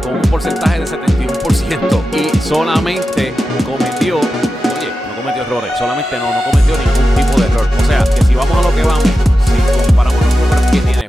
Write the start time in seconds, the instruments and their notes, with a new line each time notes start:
Already playing: supersaw synth A#3 F#4 G#4 C#5 F5, riser
0.03 closed hi-hat
0.13 tine electric piano F#3 C#4 F4 G#4 C#5, supersaw synth A#3 F#4 G#4 C#5 F5
0.24 kick, snare, closed hi-hat
0.44 tine electric piano F#3 C#4 F4 G#4 A#4, supersaw synth A#3 F#4 G#4 C#5 F5, soft synth lead F#5, closed hi-hat
0.50 closed hi-hat
0.56 soft synth lead F#5, closed hi-hat
0.61 closed hi-hat
0.66 kick, snare, closed hi-hat
0.76 tine electric piano F#3 C#4 F4 G#4 A#4, supersaw synth A#3 F#4 G#4 C#5 F#5
0.87 closed hi-hat
1.07 tine electric piano F#3 C#4 F4 G#4 A#4, kick, snare, closed hi-hat
1.19 supersaw synth A#3 F#4 G#4 C#5 F5
1.29 soft synth lead C#5, closed hi-hat
1.34 closed hi-hat
1.40 closed hi-hat
1.45 closed hi-hat
1.49 tine electric piano F#3 C#4 F4 G#4 A#4, supersaw synth A#3 F#4 G#4 C#5 F5, kick, snare, closed hi-hat
1.71 closed hi-hat
1.81 tine electric piano F#3 C#4 F4 G#4 C#5, supersaw synth A#3 F#4 G#4 C#5 F5, soft synth lead C#5
1.92 kick, snare, closed hi-hat
2.12 tine electric piano F#3 C#4 F4 G#4 A#4, supersaw synth A#3 F#4 G#4 C#5 F5, soft synth lead A#4, closed hi-hat
2.18 closed hi-hat
2.24 soft synth lead A#4, closed hi-hat
2.29 closed hi-hat
2.34 kick, snare, closed hi-hat
2.44 tine electric piano F#3 C#4 F4 G#4 A#4, supersaw synth A#3 F#4 G#4 C#5 F#5
2.54 closed hi-hat
2.74 tine electric piano F#3 C#4 F4 G#4 A#4, kick, snare, closed hi-hat
2.87 supersaw synth A#3 F#4 G#4 C#5 F5
2.96 soft synth lead C#5, closed hi-hat
3.02 closed hi-hat
3.08 soft synth lead C#5, closed hi-hat
3.13 tine electric piano B2 B3, closed hi-hat
3.17 supersaw synth B3 F#4 G#4 D#5 F#5, tine electric piano D#4 G#4 C#5, kick, snare, closed hi-hat
3.38 snare, closed hi-hat
3.48 tine electric piano B2 B3 D#4 G#4 D#5, supersaw synth B3 F#4 G#4 D#5 F#5
3.59 kick, snare, closed hi-hat
3.79 tine electric piano B2 B3 D#4 G#4 C#5, supersaw synth B3 F#4 G#4 D#5 F#5, soft synth lead F#5, snare, closed hi-hat
3.86 closed hi-hat
3.92 soft synth lead F#5, closed hi-hat
3.97 tine electric piano B2, closed hi-hat
4.01 tine electric piano B3 D#4 G#4 C#5, supersaw synth B3 F#4 G#4 D#5 F#5, kick, snare, closed hi-hat
4.22 snare, closed hi-hat
4.33 tine electric piano B2 B3 D#4 G#4 D#5, supersaw synth B3 F#4 G#4 D#5 F#5
4.43 kick, snare, closed hi-hat
4.63 tine electric piano B2 B3 D#4 G#4 C#5, supersaw synth B3 F#4 G#4 D#5 F#5, soft synth lead F#5, snare, closed hi-hat
4.70 closed hi-hat
4.76 soft synth lead F#5, closed hi-hat
4.80 closed hi-hat
4.86 soft synth lead F#5
4.97 soft synth lead F#5
5.28 soft synth lead F#5
5.39 soft synth lead F#5
5.69 soft synth lead F#5, swell
5.81 soft synth lead F#5
5.91 soft synth lead F#5
6.02 soft synth lead F#5
6.12 soft synth lead F#5
6.23 soft synth lead F#5
6.33 soft synth lead F#5
6.44 soft synth lead F#5
6.53 808-style bass F#1, supersaw synth A#3 F#4 G#4 C#5 F5, kick, closed hi-hat, crash, impact
6.74 closed hi-hat
6.86 808-style bass F#1, supersaw synth A#3 F#4 G#4 C#5 F5
6.95 closed hi-hat
7.16 808-style bass F#1, supersaw synth A#3 F#4 G#4 C#5 F5, soft synth lead F#5, closed hi-hat
7.22 closed hi-hat
7.28 soft synth lead F#5, closed hi-hat
7.32 closed hi-hat
7.37 snare, closed hi-hat
7.49 808-style bass F#1, supersaw synth A#3 F#4 G#4 C#5 F#5
7.58 closed hi-hat
7.79 808-style bass F#1, supersaw synth A#3 F#4 G#4 C#5 F5, closed hi-hat
7.90 808-style bass F#1, supersaw synth A#3 F#4 G#4 C#5 F#5
8.00 soft synth lead C#5, kick, closed hi-hat
8.06 closed hi-hat
8.12 closed hi-hat
8.16 closed hi-hat
8.21 808-style bass F#1, supersaw synth A#3 F#4 G#4 C#5 F5, kick, closed hi-hat
8.42 closed hi-hat
8.53 808-style bass F#1, supersaw synth A#3 F#4 G#4 C#5 F5, soft synth lead C#5
8.63 closed hi-hat
8.84 808-style bass F#1, supersaw synth A#3 F#4 G#4 C#5 F5, soft synth lead A#4, closed hi-hat
8.90 closed hi-hat
8.95 soft synth lead A#4, closed hi-hat
9.00 closed hi-hat
9.05 snare, closed hi-hat
9.16 808-style bass F#1, supersaw synth A#3 F#4 G#4 C#5 F#5
9.26 kick, closed hi-hat
9.47 808-style bass F#1, supersaw synth A#3 F#4 G#4 C#5 F5, closed hi-hat
9.58 808-style bass F#1, supersaw synth A#3 F#4 G#4 C#5 F#5
9.68 soft synth lead C#5, closed hi-hat
9.73 closed hi-hat
9.79 soft synth lead C#5, closed hi-hat
9.84 closed hi-hat
9.89 808-style bass B1, supersaw synth B3 F#4 G#4 D#5 F#5, kick, closed hi-hat
10.10 closed hi-hat
10.21 808-style bass B1, supersaw synth B3 F#4 G#4 D#5 F#5
10.31 closed hi-hat
10.52 808-style bass B1, supersaw synth B3 F#4 G#4 D#5 F#5, soft synth lead F#5, closed hi-hat
10.57 closed hi-hat
10.63 soft synth lead F#5, closed hi-hat
10.68 closed hi-hat
10.73 snare, closed hi-hat
10.84 808-style bass B1, supersaw synth B3 F#4 G#4 D#5 G#5
10.94 closed hi-hat